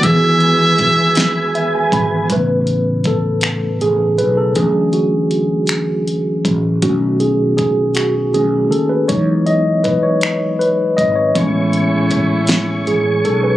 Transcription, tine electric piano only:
<<
  \new Staff \with { instrumentName = "Tine electric piano" } { \time 6/8 \key e \major \tempo 4. = 53 r2 e''16 gis''16 b''8 | b'4 a'4 gis'8 b'16 a'16 | gis'8 fis'4. r4 | fis'8 gis'8 gis'8 fis'8 gis'8 a'16 b'16 |
cis''8 dis''8 b'16 cis''8. b'8 dis''16 cis''16~ | cis''4~ cis''16 r8. gis'8 a'16 b'16 | }
  \new Staff \with { instrumentName = "Tine electric piano" } { \time 6/8 \key e \major <dis e b fis' gis'>2. | <cis a b>2. | <e fis cis'>2. | <dis a cis'>8 r4. <dis a cis'>8 r8 |
<fis gis dis'>8 r2 r8 | <gis b cis'>8 r2 r8 | }
>>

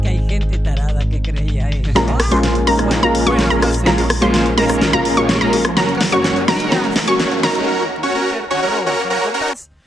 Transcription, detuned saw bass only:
\new Staff \with { instrumentName = "Detuned saw bass" } { \clef bass \time 4/4 \key bes \minor \tempo 4 = 126 aes,,1 | bes,,8. bes,,8. bes,,8. bes,,8 bes,,8 bes,,8. | bes,,8. bes,,8. bes,,8. bes,,8 bes,,8 bes,,8. | ges,,8. ges,,8. ges,,8 ges,,8. ges,,8. ges,,8 |
r1 | }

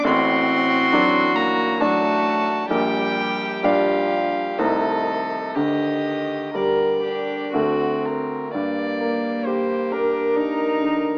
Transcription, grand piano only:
\new Staff \with { instrumentName = "Grand piano" } { \time 3/4 \key g \minor \tempo 4 = 65 <a,, a,>4 <fis d' d''>4 <fis d' d''>4 | <bes,, bes,>4 <g d' d''>4 <c, c a ees' c''>4 | <d, d>4 <g g' bes'>4 <d, d a fis' a'>4 | g,8 bes8 g'8 bes'8 d'8 d8 | }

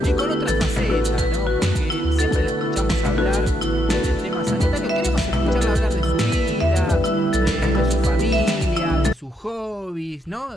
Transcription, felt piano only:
\new Staff \with { instrumentName = "Felt piano" } { \time 4/4 \key e \minor \tempo 4 = 105 <a d' fis' b'>4. <a d' fis' b'>16 r2 r16 | <a d' fis' b'>4. <a d' fis' b'>16 r4 <a d' fis' b'>4~ <a d' fis' b'>16 | <g d' e' b'>4. <g d' e' b'>16 r2 r16 | <g d' e' b'>4. <g d' e' b'>16 r2 r16 | }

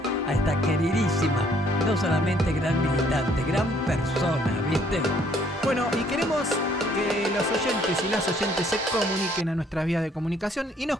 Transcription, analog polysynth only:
\new Staff \with { instrumentName = "Analog polysynth" } { \time 4/4 \key g \mixolydian \tempo 4 = 102 <b d' f' g'>4~ <b d' f' g'>16 r16 <b d' f' g'>4 r16 <b d' f' g'>4 r16 | <b c' e' g'>8 <b c' e' g'>8. r16 <b c' e' g'>4.~ <b c' e' g'>16 r16 <b d' f' g'>8~ | <b d' f' g'>4~ <b d' f' g'>16 r16 <b d' f' g'>4 r16 <b d' f' g'>8. <a c' e' g'>8~ | <a c' e' g'>16 r16 <a c' e' g'>8. r16 <a c' e' g'>4.~ <a c' e' g'>16 r8. | }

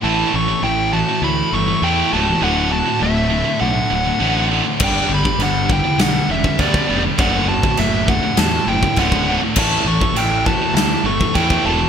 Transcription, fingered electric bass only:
\new Staff \with { instrumentName = "Fingered electric bass" } { \clef bass \time 4/4 \key d \major \tempo 4 = 101 a,,8 a,,8 a,,4 d,8 g,,8 e,8 cis,,8 | d,,4 d,,4 b,,8 d,,8 a,,4 | g,,8 g,,8 g,,4 b,,8 e,,8 d,8 eis,,8 | fis,,4 fis,,4 e,8 fis,,8 cis,,4 |
a,,8 a,,8 a,,4 d,8 g,,8 e,8 e,,8 | }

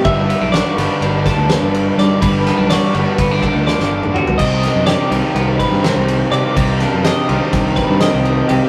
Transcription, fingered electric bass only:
\new Staff \with { instrumentName = "Fingered electric bass" } { \clef bass \time 9/8 \key g \major \tempo 4. = 83 g,,8. b,,8 r16 g,,16 r16 g,,8. d,8 g,,8. g,16 r16 | g,,8. b,,8 r16 g,,16 r16 g,,8. d,8 g,,8. g,16 r16 | c,8. fis,8 r16 c,16 r16 c,8. g,8 c,8. c16 r16 | c,8. fis,8 r16 c,16 r16 c,8. g,8 c,8. c,16 r16 | }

